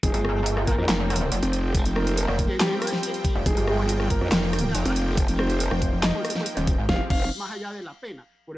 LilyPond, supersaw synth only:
\new Staff \with { instrumentName = "Supersaw synth" } { \time 4/4 \key f \minor \tempo 4 = 140 << { <f g''>1~ | <f g''>1~ | <f g''>1~ | <f g''>1 |
<f aes c' g'>8 r2. r8 | } \\ { c'1~ | c'1 | bes1~ | bes1 |
r1 | } >> }